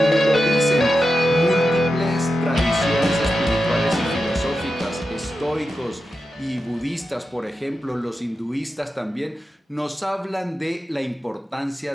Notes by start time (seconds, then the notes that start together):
Already playing: D3 A3 D4
0.12 C#5
0.34 B4
0.79 E2 B2 E3 C#5
1.02 B4
2.57 A1 A2 E3 A3 E5, kick, crash
2.80 A1 C#5
3.02 A1, snare, crash
3.23 A1 A2 E3 A3 C#5, kick
3.47 A1, kick, crash
3.70 A1 C#5
3.91 D#2 B4, snare, crash
4.05 B4
4.14 E1 E2 B2 E3 C#5
4.26 snare
4.36 E1, kick, crash
4.58 E1 B4
4.79 E1 E2 B2 E3, snare, crash
5.02 E1, kick
5.24 E1, kick, crash
5.48 E1
5.67 E1 E2 B2, snare, crash
5.71 E3
5.91 E1
6.03 snare
6.12 D2 D3 A3 D4 E5, kick, crash
6.33 D2 D5
6.57 D2, snare, crash
6.77 D2 D3 A3 D4 D5, kick
7.00 D2 F#5, kick, crash
7.21 D2 F#5
7.46 D2, snare, crash
7.66 B1 A3 D4 D5
7.70 D3
7.80 snare
7.88 E1 E2 B2 E3 E5, kick, crash
8.14 E1
8.35 E1, snare, crash
8.57 E1 E2 B2 E3, kick
8.77 E1 D5, kick, crash
9.03 E1
9.26 E1, snare
9.37 snare
9.46 E1 B2 E3, snare
9.50 E2
9.59 snare